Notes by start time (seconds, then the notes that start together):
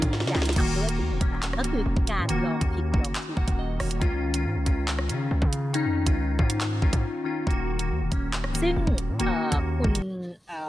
Already playing: D#3 C#4 D#4 F4
0.02 G#2, kick, closed hi-hat
0.13 snare
0.20 C#3, snare
0.27 snare
0.34 C#2 D#3 C#4 F4, snare
0.42 snare, closed hi-hat
0.49 snare, closed hi-hat
0.56 D#1 D#3 A#3 F#4, kick, closed hi-hat, crash
0.60 closed hi-hat
0.88 D#3 A#3 F#4, closed hi-hat
0.99 D#2
1.10 D#1
1.20 D#1 D#3 A#3 C#4, kick, closed hi-hat
1.43 clap, closed hi-hat
1.53 C#1, cross-stick
1.63 D#3 A#3 F#4, closed hi-hat
1.86 D#1
1.97 D#1, kick
2.07 closed hi-hat
2.18 A#2
2.28 D#1 D#3 A#3 F#4, closed hi-hat
2.60 D#2 D#3 A#3 F#4, kick, closed hi-hat
2.92 F#1 D#3 A#3 F#4, kick
3.05 closed hi-hat
3.15 clap, closed hi-hat
3.36 D#1 D#3 A#3 F#4 F#5, kick
3.48 D#1, kick, closed hi-hat
3.59 D#5
3.79 D#1 D#3 A#3 F#4 C#5, cross-stick, open hi-hat
3.91 closed hi-hat
4.00 C#2 D#3 C#4 F4, kick, closed hi-hat
4.34 D#3 C#4 F4, closed hi-hat
4.45 G#2
4.56 C#2
4.65 C#2 D#3 C#4 F4, kick, closed hi-hat
4.88 clap, closed hi-hat
4.99 cross-stick
5.08 C#3 D#3 C#4 F4, closed hi-hat
5.31 C#2
5.42 C#3, kick
5.53 closed hi-hat
5.73 D#3 C#4 D#4, closed hi-hat
5.85 F2
6.06 C#2 D#3 C#4 F4, kick, closed hi-hat
6.38 G#2 D#3 C#4 F4, kick
6.50 closed hi-hat
6.61 clap, closed hi-hat
6.82 C#2 D#3 C#4 F4, kick
6.93 G#2, kick, closed hi-hat
7.24 D#3 C#4 F4
7.47 D#1 D#3 A#3 F#4, kick, closed hi-hat
7.79 D#3 A#3 F#4, closed hi-hat
7.90 D#2
8.01 D#1
8.11 D#1 D#3 A#3 C#4, kick, closed hi-hat
8.33 clap, closed hi-hat
8.44 C#1, cross-stick
8.54 D#3 A#3 F#4, closed hi-hat
8.76 D#1
8.87 D#1, kick
8.98 closed hi-hat
9.09 A#2
9.19 D#1 D#3 A#3 F#4, closed hi-hat
9.51 D#2 D#3 A#3 F#4, kick, closed hi-hat
9.82 F#1 D#3 A#3 F#4, kick
9.95 closed hi-hat